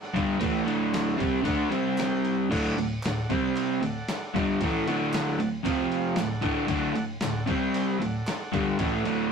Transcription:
0.00 0.25 A4 medium
0.00 0.25 D5 medium
0.00 0.25 F#5 medium
0.14 0.39 G2 medium
0.14 0.40 D3 loud
0.14 0.40 G3 loud
0.14 kick loud
0.14 ride medium
0.39 0.64 A2 loud
0.39 0.65 E3 loud
0.39 0.66 A3 loud
0.39 0.77 D5 loud
0.39 kick loud
0.39 ride loud
0.43 0.78 A4 loud
0.43 0.78 F#5 loud
0.65 1.17 D2 medium
0.65 1.18 A2 loud
0.65 1.18 D3 medium
0.65 ride medium
0.94 1.30 A4 medium
0.94 1.30 D5 medium
0.94 1.31 F#5 loud
0.94 snare loud
0.94 clap medium
0.94 ride loud
1.18 1.44 C3 loud
1.18 1.42 G3 loud
1.18 1.44 C4 medium
1.18 kick loud
1.18 ride medium
1.42 1.69 D3 medium
1.42 1.70 A3 loud
1.42 1.71 D4 loud
1.42 1.64 D5 medium
1.42 ride loud
1.47 1.64 A4 medium
1.47 1.64 F#5 loud
1.47 kick loud
1.70 2.48 C3 loud
1.70 2.49 G3 loud
1.70 2.49 C4 loud
1.70 ride medium
1.77 2.37 G4 medium
1.77 2.37 C5 medium
1.77 2.38 G5 medium
1.98 snare loud
1.98 clap medium
1.98 ride loud
2.25 ride medium
2.50 2.75 D2 loud
2.50 2.76 A2 loud
2.50 2.76 D3 loud
2.50 2.88 D5 loud
2.50 kick loud
2.50 crash loud
2.54 2.88 A4 loud
2.54 2.88 F#5 loud
2.77 2.98 D2 medium
2.77 2.98 A2 medium
2.77 ride medium
3.03 3.25 D2 medium
3.03 3.25 A2 medium
3.03 3.30 A4 medium
3.03 3.30 D5 medium
3.03 3.31 F#5 medium
3.03 snare loud
3.03 clap medium
3.03 ride loud
3.30 3.81 C3 medium
3.30 3.81 G3 medium
3.30 3.82 C4 loud
3.30 3.73 G4 medium
3.30 3.73 G5 loud
3.30 kick loud
3.30 ride medium
3.34 3.73 C5 medium
3.56 clap medium
3.56 ride loud
3.81 4.02 D2 medium
3.81 4.02 A2 medium
3.81 4.45 A4 medium
3.81 4.45 D5 medium
3.81 4.45 F#5 medium
3.81 ride medium
4.08 snare loud
4.08 clap medium
4.08 ride loud
4.34 4.59 G2 medium
4.34 4.60 D3 loud
4.34 4.60 G3 loud
4.34 kick loud
4.34 ride medium
4.61 4.86 A2 loud
4.61 4.86 E3 loud
4.61 4.87 A3 loud
4.61 4.98 A4 loud
4.61 4.97 D5 medium
4.61 4.97 F#5 loud
4.61 kick loud
4.61 ride loud
4.87 5.37 D2 medium
4.87 5.38 A2 medium
4.87 5.39 D3 loud
4.87 ride medium
5.13 5.49 A4 medium
5.13 5.49 D5 medium
5.13 5.49 F#5 medium
5.13 snare loud
5.13 clap loud
5.13 ride loud
5.39 5.60 D2 medium
5.39 5.60 A2 medium
5.39 ride medium
5.63 6.16 F2 loud
5.63 6.16 C3 loud
5.63 6.17 F3 loud
5.63 5.83 F4 medium
5.63 5.83 C5 medium
5.63 kick loud
5.63 clap medium
5.63 ride loud
5.68 5.84 F5 loud
5.92 6.10 F4 medium
5.92 6.10 C5 medium
5.92 6.10 F5 medium
5.92 ride medium
6.16 6.38 D2 medium
6.16 6.38 A2 medium
6.16 6.53 A4 medium
6.16 6.54 D5 medium
6.16 6.54 F#5 loud
6.16 snare loud
6.16 clap medium
6.16 ride loud
6.41 6.66 D2 medium
6.41 6.67 A2 medium
6.41 6.67 D3 loud
6.41 kick loud
6.41 ride medium
6.65 6.93 D2 loud
6.65 6.94 A2 loud
6.65 6.95 D3 loud
6.65 7.05 A4 loud
6.65 7.03 D5 loud
6.65 7.05 F#5 loud
6.65 kick loud
6.65 ride loud
6.94 7.16 D2 medium
6.94 7.17 A2 medium
6.94 ride medium
7.21 7.43 D2 medium
7.21 7.44 A2 medium
7.21 7.50 A4 medium
7.21 7.50 D5 medium
7.21 7.49 F#5 loud
7.21 snare loud
7.21 clap loud
7.21 ride loud
7.46 7.98 C3 medium
7.46 8.00 G3 loud
7.46 8.00 C4 loud
7.46 7.91 G4 loud
7.46 7.92 C5 medium
7.46 7.91 G5 loud
7.46 kick loud
7.46 ride medium
7.74 clap medium
7.74 ride loud
7.99 8.21 D2 medium
7.99 8.22 A2 medium
7.99 8.64 A4 medium
7.99 ride medium
8.03 8.66 D5 medium
8.03 8.66 F#5 medium
8.27 snare loud
8.27 clap medium
8.27 ride loud
8.52 8.78 G2 medium
8.52 8.79 D3 loud
8.52 8.79 G3 loud
8.52 kick loud
8.52 ride medium
8.78 9.05 A2 loud
8.78 9.06 E3 loud
8.78 9.06 A3 loud
8.78 9.16 A4 loud
8.78 9.17 D5 loud
8.78 9.16 F#5 loud
8.78 kick loud
8.78 ride loud
9.05 9.32 D2 loud
9.05 9.32 A2 medium
9.05 9.32 D3 loud
9.05 ride medium

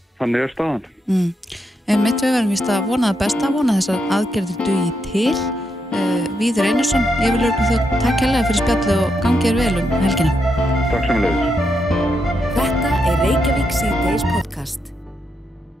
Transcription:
1.93 2.16 C4 medium
1.93 2.16 F4 medium
1.93 2.17 A4 medium
2.60 2.83 C4 medium
2.60 2.83 F4 medium
2.60 2.83 A4 medium
3.26 3.49 D4 medium
3.26 3.50 F4 medium
3.26 3.50 A#4 medium
3.92 4.16 D4 medium
3.92 4.16 F4 medium
3.92 4.16 A#4 medium
4.59 4.82 C4 medium
4.59 4.83 F4 medium
4.59 4.83 A4 medium
5.25 5.49 C4 medium
5.25 5.49 F4 medium
5.25 5.49 A4 medium
5.92 6.15 D4 medium
5.92 6.15 F4 medium
5.92 6.16 A#4 medium
6.58 6.82 D4 medium
6.58 6.82 F4 medium
6.58 6.82 A#4 medium
6.58 6.74 D5 medium
6.75 6.82 F5 medium
6.91 7.45 F1 medium
6.91 7.26 F5 loud
7.25 7.48 C4 medium
7.25 7.48 F4 medium
7.25 7.48 A4 medium
7.25 7.32 G5 medium
7.41 7.57 A5 medium
7.58 7.85 C2 medium
7.58 7.73 F5 medium
7.74 7.82 E5 medium
7.91 8.18 A1 medium
7.91 8.15 C4 medium
7.91 8.15 F4 medium
7.91 8.15 A4 medium
7.91 7.99 F5 medium
8.08 8.39 G5 medium
8.24 8.77 A#1 loud
8.41 8.58 F5 medium
8.57 8.81 D4 medium
8.57 8.81 F4 medium
8.57 8.81 A#4 medium
8.57 9.20 D5 medium
8.90 9.17 F2 medium
9.24 9.51 F2 medium
9.24 9.47 D4 medium
9.24 9.48 F4 medium
9.24 9.48 A#4 medium
9.57 10.10 F1 loud
9.57 9.75 F5 medium
9.74 9.82 D5 medium
9.91 10.14 C4 medium
9.91 10.14 F4 medium
9.91 10.14 A4 medium
9.91 9.98 E5 medium
10.07 10.23 F5 medium
10.24 10.50 C2 medium
10.24 10.32 A5 medium
10.41 10.72 E5 medium
10.57 10.84 C2 loud
10.57 10.81 C4 medium
10.57 10.81 F4 medium
10.57 10.81 A4 medium
10.74 11.05 F5 medium
10.91 11.44 A#1 loud
11.07 11.42 F5 medium
11.24 11.47 D4 medium
11.24 11.47 F4 medium
11.24 11.48 A#4 medium
11.41 11.58 E5 medium
11.57 11.84 F2 medium
11.57 12.04 D5 medium
11.90 12.17 F2 loud
11.90 12.14 D4 medium
11.90 12.14 F4 medium
11.90 12.14 C5 medium
12.23 12.77 F1 loud
12.23 12.31 F5 medium
12.41 12.56 D5 medium
12.57 12.80 C4 medium
12.57 12.81 F4 medium
12.57 12.81 A4 medium
12.57 12.73 E5 medium
12.74 12.91 F5 medium
12.90 13.17 C2 medium
12.90 13.08 A5 medium
13.07 13.38 E5 medium
13.24 13.50 C2 medium
13.24 13.47 C4 medium
13.24 13.47 F4 medium
13.24 13.47 C5 medium
13.41 13.72 F5 medium
13.57 14.10 A#1 loud
13.74 14.08 F5 medium
13.91 14.14 D4 medium
13.91 14.14 F4 medium
13.91 14.14 A#4 medium
14.07 14.14 A5 medium
14.23 14.41 F2 medium
14.23 14.41 A#5 medium

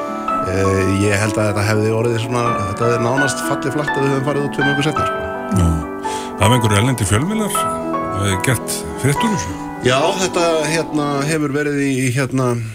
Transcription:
0.00 0.29 D2 soft
0.00 0.35 F#3 soft
0.00 0.34 A3 soft
0.00 0.35 D4 soft
0.00 0.35 E4 soft
0.00 0.35 F#4 soft
0.00 0.29 D5 soft
0.00 0.29 E5 soft
0.00 0.35 F#5 medium
0.00 0.35 A5 medium
0.00 0.31 D6 medium
0.00 0.28 E6 medium
0.00 0.35 F#6 medium
0.00 0.35 A6 medium
0.08 0.32 A2 soft
0.28 2.44 F#2 soft
0.28 0.64 E5 medium
0.28 0.66 E6 medium
0.55 0.94 F#3 soft
0.65 1.35 C#5 soft
0.65 1.38 C#6 medium
0.78 1.18 A3 soft
1.03 1.42 C#4 soft
1.26 1.65 E4 soft
1.51 1.90 F#4 soft
1.75 2.14 C#4 soft
1.99 2.38 A3 soft
2.24 2.48 C#3 soft
2.46 4.58 D2 soft
2.46 2.81 D5 medium
2.46 2.83 D6 medium
2.72 3.11 F#3 soft
2.82 3.17 E5 medium
2.82 3.19 E6 medium
2.96 3.34 A3 soft
3.17 3.58 B3 soft
3.17 3.86 F#5 medium
3.17 3.90 F#6 medium
3.43 3.82 E4 soft
3.67 4.05 F#4 soft
3.88 4.29 B3 soft
3.88 4.57 A5 medium
3.88 4.61 A6 medium
4.14 4.53 A3 soft
4.38 4.62 A2 soft
4.61 6.78 G1 soft
4.61 4.96 G5 medium
4.61 4.98 G6 medium
4.87 5.25 G3 soft
4.96 6.04 E5 medium
4.96 6.07 E6 medium
5.11 5.50 A3 soft
5.35 5.74 B3 soft
5.59 5.98 D4 soft
5.82 6.22 G4 soft
6.04 6.47 B3 soft
6.04 6.41 A4 soft
6.04 6.43 A5 medium
6.31 6.72 A3 soft
6.42 7.53 B4 medium
6.42 7.56 B5 medium
6.56 6.82 D2 soft
6.81 9.14 E1 soft
7.07 7.48 F#3 soft
7.32 7.73 G#3 soft
7.55 7.99 B3 soft
7.55 7.93 E5 medium
7.55 7.95 E6 medium
7.83 8.25 E4 soft
7.93 8.32 C#5 medium
7.93 8.34 C#6 medium
8.08 8.51 F#4 soft
8.32 8.78 B3 soft
8.32 9.13 B4 soft
8.32 9.14 B5 medium
8.61 9.06 G#3 soft
8.90 9.19 B1 soft
9.16 11.35 A1 soft
9.16 9.99 B4 medium
9.16 10.02 B5 medium
9.48 9.93 D3 soft
9.76 10.21 G3 soft
10.02 10.49 B3 soft
10.02 11.26 A4 soft
10.02 11.29 A5 soft
10.32 10.77 E4 soft
10.61 11.05 D4 soft
10.89 11.33 B3 soft
11.16 11.35 G3 soft

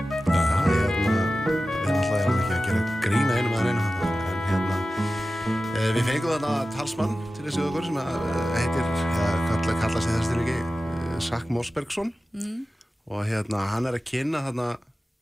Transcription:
0.00 0.25 C#2 medium
0.00 0.62 C#4 soft
0.00 0.63 A4 soft
0.11 0.19 D#5 medium
0.27 0.64 E2 medium
0.27 0.69 E5 medium
0.64 1.03 D#2 medium
0.64 1.03 D#2 soft
0.64 2.23 B3 soft
0.64 2.24 F#4 soft
0.64 0.87 F#4 medium
0.88 1.09 G#4 medium
1.06 1.43 A2 medium
1.06 1.48 A4 medium
1.46 1.84 D#3 medium
1.46 1.83 D#3 soft
1.46 1.67 B4 medium
1.67 1.86 C#5 medium
1.86 2.25 C#3 medium
1.86 2.24 C#3 soft
1.86 2.30 D#5 medium
2.24 2.67 B2 medium
2.24 3.97 A3 soft
2.24 3.98 B3 soft
2.24 3.98 D#4 soft
2.29 2.67 B2 soft
2.29 2.49 E5 medium
2.50 2.71 F#5 medium
2.70 3.10 A2 medium
2.70 3.10 A2 soft
2.70 3.11 B4 medium
3.12 3.54 G#2 medium
3.12 3.54 G#2 soft
3.12 3.38 A4 medium
3.36 3.56 G#4 medium
3.57 3.99 F#2 soft
3.57 4.00 F#2 medium
3.57 4.04 F#4 medium
3.99 4.46 G#3 soft
3.99 4.47 B3 soft
3.99 8.03 E4 soft
3.99 6.99 E4 medium
4.03 4.46 E2 medium
4.03 4.46 E2 soft
4.49 4.94 F#2 medium
4.49 4.93 F#2 soft
4.97 5.42 G#2 soft
4.97 5.43 G#2 medium
5.46 5.91 A2 soft
5.46 5.92 A2 medium
5.96 6.43 B2 soft
5.96 6.43 B2 medium
6.47 6.95 A2 soft
6.47 6.96 A2 medium
6.99 7.49 G#2 soft
6.99 7.49 G#2 medium
7.53 8.03 F#2 soft
7.53 8.04 F#2 medium
8.07 11.17 E2 medium
8.07 11.16 E3 soft
8.07 11.17 E4 medium
8.14 11.23 G#3 soft
8.21 11.30 B3 soft
8.28 11.37 E4 soft
8.35 11.44 B4 soft

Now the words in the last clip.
já, já, Það hérna, við náttúrulega erum ekki að gera grína einu með einu þarna en, en hérna eh, Við fengum þarna talsmann til þessi ögur sem eh, heitir, eða kalla, kalla sig þessi til ekki, eh, Sack Mosbergsson mm. og hérna hann er að kynna þarna,